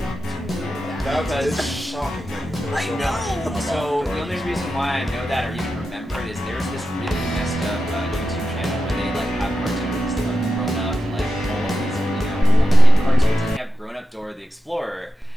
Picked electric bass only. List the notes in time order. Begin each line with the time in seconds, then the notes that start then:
0.00 B1
0.11 muted picked electric bass stroke
0.23 F#1
0.37 E1
0.62 G1
1.00 E1
1.38 E1
1.52 D2
1.63 E1
2.02 B1
2.15 muted picked electric bass stroke
2.27 F#1
2.40 E1
2.65 G1
3.04 E1
3.41 E1
3.55 D2
3.67 E1
3.81 muted picked electric bass stroke
4.06 B1
4.18 muted picked electric bass stroke
4.31 F#1
4.44 C2
4.57 E1
4.70 F#1
4.95 G1
5.08 E1
5.46 E1
5.59 D2
5.72 E1
5.85 muted picked electric bass stroke
6.10 B1
6.23 muted picked electric bass stroke
6.36 F#1
6.49 C2
6.61 E1
6.73 F#1
6.99 G1
7.11 E1
7.36 E1
7.62 E1
7.89 E2
8.13 E1
8.40 E1
8.64 E1
8.89 B1
9.14 B1
9.40 B1
9.65 B1
10.17 A1
10.43 A2
10.69 E2
10.94 A1
11.19 G1
11.44 G1
11.70 G1
11.95 G2
12.20 G1
12.46 G1
12.71 G1
12.97 G1
13.22 A1
13.48 A1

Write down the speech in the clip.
fuck do you know that? That's Because- it's shocking that you know I so know. much. About So the only the reason Explorer. why I know that or even remember it is there's this really messed up uh, YouTube channel where they like have cartoons of grown up like all of these you know old kid cartoons and have grown up Dora the Explorer.